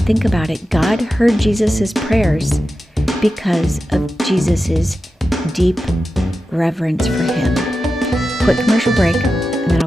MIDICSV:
0, 0, Header, 1, 7, 480
1, 0, Start_track
1, 0, Key_signature, 2, "minor"
1, 0, Tempo, 560748
1, 235, Time_signature, 4, 2, 24, 8
1, 8402, End_track
2, 0, Start_track
2, 0, Title_t, "Muted trumpet"
2, 0, Program_c, 0, 59
2, 5997, Note_on_c, 0, 71, 93
2, 6246, Note_on_c, 0, 73, 89
2, 6259, Note_off_c, 0, 71, 0
2, 6489, Note_on_c, 0, 74, 98
2, 6502, Note_off_c, 0, 73, 0
2, 6966, Note_on_c, 0, 76, 110
2, 6979, Note_off_c, 0, 74, 0
2, 7208, Note_on_c, 0, 74, 110
2, 7221, Note_off_c, 0, 76, 0
2, 7927, Note_on_c, 0, 73, 93
2, 7940, Note_off_c, 0, 74, 0
2, 8401, Note_off_c, 0, 73, 0
2, 8402, End_track
3, 0, Start_track
3, 0, Title_t, "Grand piano"
3, 0, Program_c, 1, 0
3, 5982, Note_on_c, 1, 59, 64
3, 5989, Note_on_c, 1, 62, 60
3, 5995, Note_on_c, 1, 66, 61
3, 6004, Note_on_c, 1, 69, 74
3, 6153, Control_c, 1, 64, 127
3, 7874, Note_off_c, 1, 59, 0
3, 7878, Note_off_c, 1, 62, 0
3, 7881, Note_off_c, 1, 66, 0
3, 7885, Note_off_c, 1, 69, 0
3, 7906, Note_on_c, 1, 61, 66
3, 7914, Note_on_c, 1, 64, 63
3, 7919, Note_on_c, 1, 67, 62
3, 7926, Control_c, 1, 64, 0
3, 7927, Note_on_c, 1, 71, 75
3, 8048, Control_c, 1, 64, 127
3, 8402, Note_off_c, 1, 61, 0
3, 8402, Note_off_c, 1, 64, 0
3, 8402, Note_off_c, 1, 67, 0
3, 8402, Note_off_c, 1, 71, 0
3, 8402, End_track
4, 0, Start_track
4, 0, Title_t, "Clean electric guitar"
4, 0, Program_c, 2, 27
4, 5991, Note_on_c, 2, 57, 87
4, 6072, Note_off_c, 2, 57, 0
4, 6236, Note_on_c, 2, 59, 84
4, 6316, Note_off_c, 2, 59, 0
4, 6713, Note_on_c, 2, 62, 77
4, 6793, Note_off_c, 2, 62, 0
4, 6860, Note_on_c, 2, 62, 71
4, 6912, Note_off_c, 2, 62, 0
4, 6953, Note_on_c, 2, 59, 88
4, 7033, Note_off_c, 2, 59, 0
4, 7342, Note_on_c, 2, 59, 65
4, 7393, Note_off_c, 2, 59, 0
4, 7584, Note_on_c, 2, 57, 82
4, 7635, Note_off_c, 2, 57, 0
4, 7825, Note_on_c, 2, 59, 74
4, 7876, Note_off_c, 2, 59, 0
4, 7922, Note_on_c, 2, 59, 86
4, 8000, Note_off_c, 2, 59, 0
4, 8158, Note_on_c, 2, 61, 78
4, 8237, Note_off_c, 2, 61, 0
4, 8402, End_track
5, 0, Start_track
5, 0, Title_t, "FM bass"
5, 0, Program_c, 3, 39
5, 0, Note_on_c, 3, 30, 84
5, 117, Note_off_c, 3, 30, 0
5, 145, Note_on_c, 3, 31, 77
5, 222, Note_off_c, 3, 31, 0
5, 235, Note_on_c, 3, 33, 101
5, 357, Note_off_c, 3, 33, 0
5, 622, Note_on_c, 3, 35, 77
5, 700, Note_off_c, 3, 35, 0
5, 1194, Note_on_c, 3, 33, 87
5, 1316, Note_off_c, 3, 33, 0
5, 1435, Note_on_c, 3, 45, 89
5, 1556, Note_off_c, 3, 45, 0
5, 1820, Note_on_c, 3, 33, 94
5, 1900, Note_off_c, 3, 33, 0
5, 1918, Note_on_c, 3, 38, 98
5, 2038, Note_off_c, 3, 38, 0
5, 2062, Note_on_c, 3, 37, 89
5, 2141, Note_off_c, 3, 37, 0
5, 2154, Note_on_c, 3, 38, 100
5, 2276, Note_off_c, 3, 38, 0
5, 2544, Note_on_c, 3, 38, 85
5, 2622, Note_off_c, 3, 38, 0
5, 3113, Note_on_c, 3, 38, 84
5, 3235, Note_off_c, 3, 38, 0
5, 3356, Note_on_c, 3, 50, 105
5, 3477, Note_off_c, 3, 50, 0
5, 3745, Note_on_c, 3, 38, 90
5, 3822, Note_off_c, 3, 38, 0
5, 3839, Note_on_c, 3, 30, 101
5, 3959, Note_off_c, 3, 30, 0
5, 3985, Note_on_c, 3, 28, 90
5, 4062, Note_off_c, 3, 28, 0
5, 4076, Note_on_c, 3, 30, 92
5, 4197, Note_off_c, 3, 30, 0
5, 4464, Note_on_c, 3, 28, 81
5, 4542, Note_off_c, 3, 28, 0
5, 5036, Note_on_c, 3, 40, 93
5, 5157, Note_off_c, 3, 40, 0
5, 5277, Note_on_c, 3, 42, 88
5, 5397, Note_off_c, 3, 42, 0
5, 5994, Note_on_c, 3, 35, 115
5, 6116, Note_off_c, 3, 35, 0
5, 6382, Note_on_c, 3, 35, 84
5, 6461, Note_off_c, 3, 35, 0
5, 6954, Note_on_c, 3, 35, 92
5, 7076, Note_off_c, 3, 35, 0
5, 7196, Note_on_c, 3, 47, 95
5, 7317, Note_off_c, 3, 47, 0
5, 7584, Note_on_c, 3, 35, 89
5, 7662, Note_off_c, 3, 35, 0
5, 7678, Note_on_c, 3, 30, 93
5, 7798, Note_off_c, 3, 30, 0
5, 7823, Note_on_c, 3, 31, 81
5, 7901, Note_off_c, 3, 31, 0
5, 7918, Note_on_c, 3, 33, 106
5, 8038, Note_off_c, 3, 33, 0
5, 8307, Note_on_c, 3, 35, 83
5, 8384, Note_off_c, 3, 35, 0
5, 8402, End_track
6, 0, Start_track
6, 0, Title_t, "Muted clean electric guitar strokes"
6, 6378, Note_on_c, 9, 29, 46
6, 6464, Note_off_c, 9, 29, 0
6, 6475, Note_on_c, 9, 29, 48
6, 6560, Note_off_c, 9, 29, 0
6, 7193, Note_on_c, 9, 29, 51
6, 7279, Note_off_c, 9, 29, 0
6, 7678, Note_on_c, 9, 29, 45
6, 7764, Note_off_c, 9, 29, 0
6, 8305, Note_on_c, 9, 29, 49
6, 8391, Note_off_c, 9, 29, 0
6, 8402, End_track
7, 0, Start_track
7, 0, Title_t, "Drums"
7, 139, Note_on_c, 9, 42, 63
7, 225, Note_off_c, 9, 42, 0
7, 234, Note_on_c, 9, 36, 108
7, 236, Note_on_c, 9, 42, 66
7, 320, Note_off_c, 9, 36, 0
7, 322, Note_off_c, 9, 42, 0
7, 383, Note_on_c, 9, 42, 51
7, 468, Note_off_c, 9, 42, 0
7, 472, Note_on_c, 9, 42, 81
7, 558, Note_off_c, 9, 42, 0
7, 614, Note_on_c, 9, 42, 50
7, 620, Note_on_c, 9, 36, 95
7, 700, Note_off_c, 9, 42, 0
7, 706, Note_off_c, 9, 36, 0
7, 707, Note_on_c, 9, 38, 113
7, 708, Note_on_c, 9, 42, 68
7, 714, Note_on_c, 9, 39, 93
7, 793, Note_off_c, 9, 38, 0
7, 793, Note_off_c, 9, 42, 0
7, 799, Note_off_c, 9, 39, 0
7, 854, Note_on_c, 9, 42, 54
7, 939, Note_off_c, 9, 42, 0
7, 950, Note_on_c, 9, 42, 67
7, 952, Note_on_c, 9, 36, 84
7, 1035, Note_off_c, 9, 42, 0
7, 1038, Note_off_c, 9, 36, 0
7, 1100, Note_on_c, 9, 38, 66
7, 1100, Note_on_c, 9, 42, 46
7, 1185, Note_off_c, 9, 38, 0
7, 1185, Note_off_c, 9, 42, 0
7, 1192, Note_on_c, 9, 36, 83
7, 1194, Note_on_c, 9, 42, 64
7, 1277, Note_off_c, 9, 36, 0
7, 1280, Note_off_c, 9, 42, 0
7, 1338, Note_on_c, 9, 42, 61
7, 1424, Note_off_c, 9, 42, 0
7, 1430, Note_on_c, 9, 42, 71
7, 1433, Note_on_c, 9, 36, 91
7, 1516, Note_off_c, 9, 42, 0
7, 1519, Note_off_c, 9, 36, 0
7, 1583, Note_on_c, 9, 42, 46
7, 1669, Note_off_c, 9, 42, 0
7, 1676, Note_on_c, 9, 42, 80
7, 1677, Note_on_c, 9, 38, 108
7, 1683, Note_on_c, 9, 39, 85
7, 1761, Note_off_c, 9, 42, 0
7, 1762, Note_off_c, 9, 38, 0
7, 1769, Note_off_c, 9, 39, 0
7, 1819, Note_on_c, 9, 36, 102
7, 1820, Note_on_c, 9, 42, 43
7, 1905, Note_off_c, 9, 36, 0
7, 1905, Note_off_c, 9, 42, 0
7, 1914, Note_on_c, 9, 36, 90
7, 1914, Note_on_c, 9, 42, 70
7, 1999, Note_off_c, 9, 42, 0
7, 2000, Note_off_c, 9, 36, 0
7, 2059, Note_on_c, 9, 42, 64
7, 2145, Note_off_c, 9, 42, 0
7, 2152, Note_on_c, 9, 42, 62
7, 2153, Note_on_c, 9, 36, 103
7, 2237, Note_off_c, 9, 42, 0
7, 2239, Note_off_c, 9, 36, 0
7, 2301, Note_on_c, 9, 42, 53
7, 2387, Note_off_c, 9, 42, 0
7, 2393, Note_on_c, 9, 42, 80
7, 2479, Note_off_c, 9, 42, 0
7, 2539, Note_on_c, 9, 42, 56
7, 2542, Note_on_c, 9, 36, 100
7, 2625, Note_off_c, 9, 42, 0
7, 2627, Note_off_c, 9, 36, 0
7, 2636, Note_on_c, 9, 38, 112
7, 2637, Note_on_c, 9, 42, 70
7, 2643, Note_on_c, 9, 39, 95
7, 2722, Note_off_c, 9, 38, 0
7, 2722, Note_off_c, 9, 42, 0
7, 2728, Note_off_c, 9, 39, 0
7, 2780, Note_on_c, 9, 42, 54
7, 2865, Note_off_c, 9, 42, 0
7, 2881, Note_on_c, 9, 42, 65
7, 2966, Note_off_c, 9, 42, 0
7, 3025, Note_on_c, 9, 38, 65
7, 3025, Note_on_c, 9, 42, 49
7, 3110, Note_off_c, 9, 38, 0
7, 3111, Note_off_c, 9, 42, 0
7, 3112, Note_on_c, 9, 36, 86
7, 3117, Note_on_c, 9, 42, 69
7, 3198, Note_off_c, 9, 36, 0
7, 3203, Note_off_c, 9, 42, 0
7, 3258, Note_on_c, 9, 42, 59
7, 3344, Note_off_c, 9, 42, 0
7, 3354, Note_on_c, 9, 36, 90
7, 3355, Note_on_c, 9, 42, 72
7, 3439, Note_off_c, 9, 36, 0
7, 3441, Note_off_c, 9, 42, 0
7, 3499, Note_on_c, 9, 42, 48
7, 3584, Note_off_c, 9, 42, 0
7, 3592, Note_on_c, 9, 42, 81
7, 3593, Note_on_c, 9, 38, 105
7, 3600, Note_on_c, 9, 39, 87
7, 3678, Note_off_c, 9, 42, 0
7, 3679, Note_off_c, 9, 38, 0
7, 3686, Note_off_c, 9, 39, 0
7, 3743, Note_on_c, 9, 42, 45
7, 3828, Note_off_c, 9, 42, 0
7, 3836, Note_on_c, 9, 36, 96
7, 3837, Note_on_c, 9, 42, 72
7, 3921, Note_off_c, 9, 36, 0
7, 3923, Note_off_c, 9, 42, 0
7, 3978, Note_on_c, 9, 42, 60
7, 4063, Note_off_c, 9, 42, 0
7, 4074, Note_on_c, 9, 36, 97
7, 4076, Note_on_c, 9, 42, 60
7, 4159, Note_off_c, 9, 36, 0
7, 4162, Note_off_c, 9, 42, 0
7, 4221, Note_on_c, 9, 42, 56
7, 4307, Note_off_c, 9, 42, 0
7, 4312, Note_on_c, 9, 42, 75
7, 4397, Note_off_c, 9, 42, 0
7, 4459, Note_on_c, 9, 42, 53
7, 4461, Note_on_c, 9, 36, 96
7, 4545, Note_off_c, 9, 42, 0
7, 4547, Note_off_c, 9, 36, 0
7, 4553, Note_on_c, 9, 38, 111
7, 4554, Note_on_c, 9, 42, 65
7, 4560, Note_on_c, 9, 39, 87
7, 4639, Note_off_c, 9, 38, 0
7, 4640, Note_off_c, 9, 42, 0
7, 4646, Note_off_c, 9, 39, 0
7, 4697, Note_on_c, 9, 42, 51
7, 4783, Note_off_c, 9, 42, 0
7, 4793, Note_on_c, 9, 36, 87
7, 4795, Note_on_c, 9, 42, 73
7, 4879, Note_off_c, 9, 36, 0
7, 4881, Note_off_c, 9, 42, 0
7, 4942, Note_on_c, 9, 38, 59
7, 4942, Note_on_c, 9, 42, 48
7, 5028, Note_off_c, 9, 38, 0
7, 5028, Note_off_c, 9, 42, 0
7, 5033, Note_on_c, 9, 36, 81
7, 5038, Note_on_c, 9, 42, 70
7, 5118, Note_off_c, 9, 36, 0
7, 5124, Note_off_c, 9, 42, 0
7, 5181, Note_on_c, 9, 42, 62
7, 5266, Note_off_c, 9, 42, 0
7, 5274, Note_on_c, 9, 36, 89
7, 5275, Note_on_c, 9, 42, 69
7, 5277, Note_on_c, 9, 38, 62
7, 5359, Note_off_c, 9, 36, 0
7, 5361, Note_off_c, 9, 42, 0
7, 5363, Note_off_c, 9, 38, 0
7, 5421, Note_on_c, 9, 42, 46
7, 5506, Note_off_c, 9, 42, 0
7, 5990, Note_on_c, 9, 42, 74
7, 5990, Note_on_c, 9, 49, 98
7, 5990, Note_on_c, 9, 54, 64
7, 5992, Note_on_c, 9, 36, 116
7, 5992, Note_on_c, 9, 56, 81
7, 6075, Note_off_c, 9, 54, 0
7, 6076, Note_off_c, 9, 42, 0
7, 6076, Note_off_c, 9, 49, 0
7, 6077, Note_off_c, 9, 36, 0
7, 6078, Note_off_c, 9, 56, 0
7, 6141, Note_on_c, 9, 42, 57
7, 6226, Note_off_c, 9, 42, 0
7, 6235, Note_on_c, 9, 42, 84
7, 6321, Note_off_c, 9, 42, 0
7, 6379, Note_on_c, 9, 42, 59
7, 6381, Note_on_c, 9, 36, 108
7, 6465, Note_off_c, 9, 42, 0
7, 6467, Note_off_c, 9, 36, 0
7, 6473, Note_on_c, 9, 38, 122
7, 6474, Note_on_c, 9, 42, 72
7, 6474, Note_on_c, 9, 54, 101
7, 6475, Note_on_c, 9, 56, 67
7, 6480, Note_on_c, 9, 39, 97
7, 6559, Note_off_c, 9, 38, 0
7, 6559, Note_off_c, 9, 54, 0
7, 6560, Note_off_c, 9, 42, 0
7, 6561, Note_off_c, 9, 56, 0
7, 6566, Note_off_c, 9, 39, 0
7, 6616, Note_on_c, 9, 42, 55
7, 6702, Note_off_c, 9, 42, 0
7, 6713, Note_on_c, 9, 54, 72
7, 6714, Note_on_c, 9, 36, 90
7, 6715, Note_on_c, 9, 42, 74
7, 6799, Note_off_c, 9, 54, 0
7, 6800, Note_off_c, 9, 36, 0
7, 6801, Note_off_c, 9, 42, 0
7, 6862, Note_on_c, 9, 38, 68
7, 6862, Note_on_c, 9, 42, 57
7, 6947, Note_off_c, 9, 38, 0
7, 6948, Note_off_c, 9, 42, 0
7, 6953, Note_on_c, 9, 36, 89
7, 6956, Note_on_c, 9, 54, 73
7, 6956, Note_on_c, 9, 56, 62
7, 6957, Note_on_c, 9, 42, 77
7, 7038, Note_off_c, 9, 36, 0
7, 7041, Note_off_c, 9, 56, 0
7, 7042, Note_off_c, 9, 42, 0
7, 7042, Note_off_c, 9, 54, 0
7, 7101, Note_on_c, 9, 42, 65
7, 7186, Note_off_c, 9, 42, 0
7, 7193, Note_on_c, 9, 36, 104
7, 7193, Note_on_c, 9, 42, 75
7, 7195, Note_on_c, 9, 38, 74
7, 7197, Note_on_c, 9, 54, 68
7, 7279, Note_off_c, 9, 36, 0
7, 7279, Note_off_c, 9, 42, 0
7, 7280, Note_off_c, 9, 38, 0
7, 7283, Note_off_c, 9, 54, 0
7, 7340, Note_on_c, 9, 42, 49
7, 7426, Note_off_c, 9, 42, 0
7, 7433, Note_on_c, 9, 56, 77
7, 7434, Note_on_c, 9, 42, 87
7, 7435, Note_on_c, 9, 38, 125
7, 7435, Note_on_c, 9, 54, 90
7, 7441, Note_on_c, 9, 39, 93
7, 7519, Note_off_c, 9, 42, 0
7, 7519, Note_off_c, 9, 56, 0
7, 7520, Note_off_c, 9, 38, 0
7, 7521, Note_off_c, 9, 54, 0
7, 7527, Note_off_c, 9, 39, 0
7, 7580, Note_on_c, 9, 42, 51
7, 7665, Note_off_c, 9, 42, 0
7, 7672, Note_on_c, 9, 54, 72
7, 7673, Note_on_c, 9, 46, 74
7, 7675, Note_on_c, 9, 36, 95
7, 7758, Note_off_c, 9, 54, 0
7, 7759, Note_off_c, 9, 46, 0
7, 7761, Note_off_c, 9, 36, 0
7, 7819, Note_on_c, 9, 42, 66
7, 7905, Note_off_c, 9, 42, 0
7, 7913, Note_on_c, 9, 56, 80
7, 7915, Note_on_c, 9, 36, 106
7, 7917, Note_on_c, 9, 42, 69
7, 7917, Note_on_c, 9, 54, 67
7, 7999, Note_off_c, 9, 56, 0
7, 8001, Note_off_c, 9, 36, 0
7, 8002, Note_off_c, 9, 54, 0
7, 8003, Note_off_c, 9, 42, 0
7, 8064, Note_on_c, 9, 42, 56
7, 8150, Note_off_c, 9, 42, 0
7, 8156, Note_on_c, 9, 42, 82
7, 8242, Note_off_c, 9, 42, 0
7, 8300, Note_on_c, 9, 42, 59
7, 8303, Note_on_c, 9, 36, 112
7, 8385, Note_off_c, 9, 42, 0
7, 8389, Note_off_c, 9, 36, 0
7, 8402, End_track
0, 0, End_of_file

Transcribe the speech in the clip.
think about it. God heard Jesus' prayers because of Jesus' deep reverence for him. Quick commercial break, and then I'll